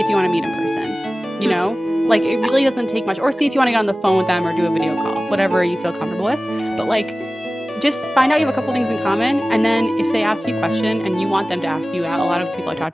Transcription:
0.00 0.80 C#3 medium
0.00 0.17 A4 medium
0.00 0.45 A5 medium
0.05 0.36 C#4 soft
0.24 0.56 A3 medium
0.44 0.76 E4 medium
0.44 0.86 G#5 medium
0.64 0.84 A4 soft
0.83 1.61 D3 medium
0.83 1.06 F#5 medium
1.04 1.36 A3 soft
1.04 1.25 E5 medium
1.23 1.56 B3 soft
1.23 1.65 D5 medium
1.44 1.64 A4 soft
1.64 4.02 E3 medium
1.64 3.66 B4 medium
1.85 2.17 G#3 soft
2.05 2.37 B3 soft
2.24 2.57 G#4 medium
2.45 2.77 G#3 soft
2.66 2.97 B3 soft
2.86 3.18 G#3 soft
3.05 3.37 G#4 soft
3.26 3.58 G#3 soft
3.46 3.78 B3 soft
3.67 3.99 G#3 soft
3.88 4.06 G#4 medium
4.06 6.20 A2 medium
4.06 4.81 A4 medium
4.06 4.42 C#5 medium
4.32 4.71 E3 soft
4.44 4.79 E5 medium
4.56 4.94 A3 soft
4.79 5.18 C#4 medium
4.79 5.53 C#5 medium
4.79 4.97 F#5 medium
4.97 5.15 A5 medium
5.04 5.42 A4 medium
5.15 5.50 G#5 medium
5.27 5.66 C#4 medium
5.51 5.90 A4 medium
5.51 5.89 B4 medium
5.51 6.20 A5 medium
5.76 6.14 C#4 medium
5.87 6.23 C#5 medium
6.00 6.23 A3 soft
6.23 8.34 A2 medium
6.23 7.99 D5 medium
6.23 6.61 D5 medium
6.48 6.86 A3 medium
6.59 6.97 F#5 medium
6.71 7.10 F#3 soft
6.95 7.34 B3 medium
6.95 7.70 E5 medium
7.20 7.58 F#4 medium
7.44 7.82 B3 medium
7.68 8.06 F#4 medium
7.68 8.38 D5 medium
7.92 8.29 B3 soft
8.03 8.20 E5 medium
8.14 8.38 F#3 soft
8.20 8.38 F#5 medium
8.38 10.21 G#2 medium
8.38 9.78 C#5 medium
8.38 8.71 E5 medium
8.61 8.98 D3 soft
8.71 9.05 F#5 medium
8.84 9.21 E3 soft
9.06 9.43 D4 medium
9.06 9.39 G#5 medium
9.30 9.66 E4 medium
9.41 9.74 A5 medium
9.54 9.89 D4 medium
9.76 10.12 E4 medium
9.76 10.11 B4 medium
9.76 10.42 B5 medium
9.99 10.35 D4 medium
10.10 10.43 D5 medium
10.21 10.44 E3 soft
10.44 12.49 A2 medium
10.44 10.81 C#5 medium
10.44 12.14 E5 medium
10.69 10.91 A3 medium
10.79 11.15 B4 medium
10.92 11.28 E3 medium
11.14 11.51 C#4 medium
11.14 11.50 A4 medium
11.38 11.74 E4 medium
11.49 11.85 B4 medium
11.59 11.96 C#4 medium
11.83 12.20 E4 medium
11.83 12.55 C#5 medium
12.07 12.44 C#4 medium
12.18 12.84 F#5 medium
12.30 12.53 E3 medium
12.53 12.84 F#2 medium
12.53 12.84 B4 medium
12.76 12.84 C#3 medium

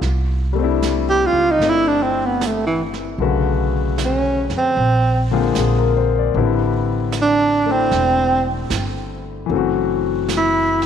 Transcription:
0.00 1.31 C2 medium
0.00 0.19 F4 soft
0.00 brush sweep soft
0.00 snare soft
0.53 3.18 G3 medium
0.53 1.61 A3 soft
0.59 1.62 C4 soft
0.59 1.64 D4 soft
0.64 3.23 E4 medium
0.82 snare soft
0.82 hi-hat pedal soft
1.10 1.28 G4 medium
1.26 1.53 F4 medium
1.33 1.58 C#2 soft
1.51 1.71 D#4 medium
1.59 3.14 G1 medium
1.59 3.20 A3 soft
1.59 brush sweep soft
1.59 snare soft
1.63 3.21 C4 soft
1.63 3.21 D4 soft
1.69 1.89 E4 medium
1.88 2.04 D4 medium
2.03 2.27 C4 medium
2.26 2.48 B3 medium
2.41 snare soft
2.41 hi-hat pedal soft
2.47 2.66 A3 medium
2.66 2.83 E3 medium
2.94 snare soft
3.18 4.47 B1 medium
3.18 4.77 D3 soft
3.18 4.78 A3 soft
3.18 4.78 F#4 medium
3.18 4.78 B4 soft
3.18 brush sweep soft
3.22 4.79 C#3 soft
3.98 snare soft
3.98 hi-hat pedal soft
4.04 4.51 C#4 medium
4.50 4.75 F2 medium
4.50 snare soft
4.58 5.29 C4 medium
4.76 5.52 A#1 medium
4.76 brush sweep soft
5.31 6.34 D3 medium
5.31 6.36 G#3 soft
5.31 6.36 A#3 soft
5.31 6.36 C4 soft
5.31 6.36 F4 medium
5.55 6.31 A#1 medium
5.55 5.94 G#4 soft
5.55 snare soft
5.55 hi-hat pedal soft
5.78 6.11 A#4 soft
5.96 6.20 C5 soft
6.18 6.44 D5 soft
6.34 7.88 A1 medium
6.34 9.51 D3 soft
6.34 9.52 G3 soft
6.34 7.66 C4 soft
6.34 9.51 B4 soft
6.34 brush sweep soft
6.38 7.69 E4 medium
7.12 snare soft
7.12 hi-hat pedal soft
7.22 7.73 D4 medium
7.66 9.50 A3 soft
7.66 9.51 C4 soft
7.66 9.51 D4 soft
7.66 9.52 E4 soft
7.72 8.48 C4 medium
7.91 8.67 E1 medium
7.91 brush sweep soft
7.91 snare soft
8.70 9.46 G1 medium
8.70 snare soft
8.70 hi-hat pedal soft
9.46 10.86 F#1 medium
9.46 10.86 E3 soft
9.46 10.86 F#3 soft
9.51 10.86 A3 soft
9.51 10.86 C4 soft
9.51 brush sweep soft
9.57 10.86 F#4 medium
10.28 snare soft
10.28 hi-hat pedal soft
10.37 10.83 E4 medium
10.82 snare soft

